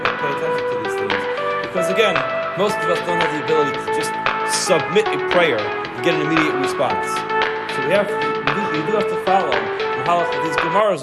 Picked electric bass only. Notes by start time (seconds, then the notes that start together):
0.06 A1
0.19 A1
0.32 A1
0.45 A1
0.59 G1
0.72 G1
0.85 G1
0.98 G1
1.11 D2
1.24 G1
1.37 G1
1.51 G1
1.64 G1
1.77 G1
1.90 G1
2.03 G1
2.16 G1
2.29 G1
2.43 G1
2.56 G1
2.69 A1
2.82 A1
2.95 A1
3.08 A1
3.22 E1
3.35 A1
3.48 A1
3.61 A1
3.74 A1
3.87 A1
4.01 A1
4.14 A1
4.27 A1
4.40 A1
4.53 A1
4.66 A1
4.80 E1
4.93 E1
5.06 E1
5.19 E1
5.32 D2
5.45 E1
5.58 E1
5.72 E1
5.85 E1
5.98 E1
6.11 E1
6.24 E1
6.37 E1
6.51 E1
6.64 E1
6.77 E1
6.90 A1
7.03 A1
7.16 A1
7.30 A1
7.43 E1
7.56 A1
7.69 A1
7.82 A1
7.95 A1
8.08 A1
8.22 A1
8.35 A1
8.48 A1
8.61 A1
8.74 A1
8.87 A1
9.01 G1
9.14 G1
9.27 G1
9.40 G1
9.53 D2
9.66 G1
9.80 G1
9.93 G1
10.06 D2
10.19 G1
10.32 G1
10.45 G1
10.59 G1
10.72 G1